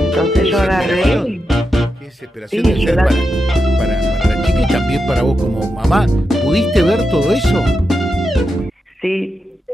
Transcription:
Already playing: reed electric piano G3 C4 E4 F4 A4, lead electric guitar D5
0.00 upright bass E2
0.12 lead electric guitar A4, closed hi-hat
0.35 upright bass F2, reed electric piano G3 C4 E4 F4 G4, kick, closed hi-hat
0.58 lead electric guitar A#4, muted upright bass stroke, kick, closed hi-hat
0.70 upright bass E2
0.80 lead electric guitar C5, closed hi-hat
0.93 muted upright bass stroke
1.01 upright bass A#1, reed electric piano A#3 D4 F4, lead electric guitar A#4 D5 F5, kick, snare
1.50 upright bass A#1, reed electric piano A#3 D4 F4, lead electric guitar A#4 D5 F5, kick, snare
1.73 upright bass A#1, reed electric piano A#3 D4 F4, lead electric guitar A#4 D5 F5, kick, snare
2.64 upright bass F1, reed electric piano G3 C4 E4 F4 A4, kick, closed hi-hat
2.76 upright bass F1
2.87 upright bass E1, closed hi-hat
2.98 upright bass C2
3.09 reed electric piano G3 C4 E4 F4 A4, lead electric guitar C5, snare, closed hi-hat
3.32 upright bass C2, closed hi-hat
3.49 lead electric guitar F5
3.53 reed electric piano G3 C4 E4 F4 G4, lead electric guitar E5, kick, snare, closed hi-hat
3.78 upright bass F1, closed hi-hat
4.02 snare, closed hi-hat
4.21 upright bass F1, reed electric piano G3 C4 E4 F4 C5, lead electric guitar F5, kick, closed hi-hat
4.36 upright bass F1
4.45 upright bass E1, lead electric guitar E5, kick, closed hi-hat
4.59 upright bass C2
4.64 lead electric guitar G5
4.69 reed electric piano G3 C4 F4 G4, lead electric guitar F5, snare, closed hi-hat
4.93 upright bass C2, snare, closed hi-hat
5.16 reed electric piano G3 C4 E4 F4 A4, kick, closed hi-hat
5.38 upright bass F1, reed electric piano C5, closed hi-hat
5.62 reed electric piano G5, closed hi-hat
5.84 upright bass A#1, reed electric piano G3 C4 D4 F4 A#4, kick, closed hi-hat
5.95 upright bass A#1
6.06 upright bass G1, closed hi-hat
6.18 upright bass F2
6.30 reed electric piano G3 C4 D4 F4 A#4, snare, closed hi-hat
6.34 lead electric guitar D5
6.52 upright bass F2, closed hi-hat
6.75 reed electric piano G3 C4 D4 F4 C5, lead electric guitar E5, kick, closed hi-hat
6.98 upright bass A#1, closed hi-hat
7.21 snare, closed hi-hat
7.44 upright bass A#1, reed electric piano G3 C4 D4 F4 G4, lead electric guitar F5, kick, closed hi-hat
7.55 upright bass A#1
7.67 upright bass G1, lead electric guitar E5, kick, closed hi-hat
7.78 upright bass F2
7.90 reed electric piano G3 C4 D4 F4 G4, lead electric guitar F5, snare, closed hi-hat
8.12 upright bass F2, closed hi-hat
8.35 reed electric piano G3 C4 D4 F4 A4, kick, snare
8.47 snare
8.58 upright bass G1

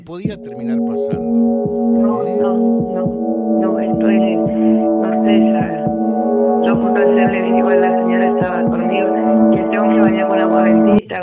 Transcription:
0.25 analog synth pad A#3 G#4 C#5 F#5, kick, closed hi-hat
0.42 closed hi-hat
0.60 closed hi-hat
0.77 closed hi-hat
0.95 closed hi-hat
1.12 kick, closed hi-hat
1.30 closed hi-hat
1.48 closed hi-hat
1.65 kick, closed hi-hat
1.83 closed hi-hat
2.00 closed hi-hat
2.18 closed hi-hat
2.35 closed hi-hat
2.53 closed hi-hat
2.70 closed hi-hat
2.80 kick
2.88 closed hi-hat
3.05 analog synth pad A3 E4 D5 F#5, kick, closed hi-hat
3.23 closed hi-hat
3.40 closed hi-hat
3.58 closed hi-hat
3.75 closed hi-hat
3.93 kick, closed hi-hat
4.11 closed hi-hat
4.28 closed hi-hat
4.46 kick, closed hi-hat
4.63 closed hi-hat
4.81 closed hi-hat
4.98 closed hi-hat
5.16 closed hi-hat
5.34 closed hi-hat
5.51 closed hi-hat
5.60 kick
5.69 closed hi-hat
5.86 analog synth pad A#3 G#4 C#5, kick, closed hi-hat
6.04 closed hi-hat
6.21 closed hi-hat
6.39 closed hi-hat
6.56 closed hi-hat
6.74 kick, closed hi-hat
6.91 closed hi-hat
7.09 closed hi-hat
7.26 kick, closed hi-hat
7.44 closed hi-hat
7.62 closed hi-hat
7.79 closed hi-hat
7.97 closed hi-hat
8.14 closed hi-hat
8.32 closed hi-hat
8.41 kick
8.49 closed hi-hat
8.67 analog synth pad A3 E4 D5 F#5, kick, closed hi-hat
8.85 closed hi-hat
9.02 closed hi-hat
9.20 closed hi-hat
9.37 closed hi-hat
9.55 kick, closed hi-hat
9.72 closed hi-hat
9.90 closed hi-hat
10.07 kick, closed hi-hat
10.25 closed hi-hat
10.42 closed hi-hat
10.60 closed hi-hat
10.77 closed hi-hat, swell
10.95 kick, closed hi-hat

